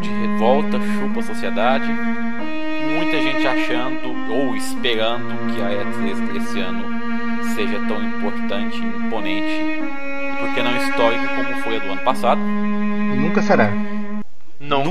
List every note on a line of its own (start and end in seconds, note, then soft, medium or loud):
0.05 1.13 G#3 medium
1.16 2.39 A#3 medium
2.39 4.13 D#4 medium
4.14 4.76 C4 soft
4.77 6.62 A#2 soft
4.77 9.21 A#3 soft
9.19 9.83 D#4 medium
9.88 12.12 C#4 medium
12.11 14.22 G#3 medium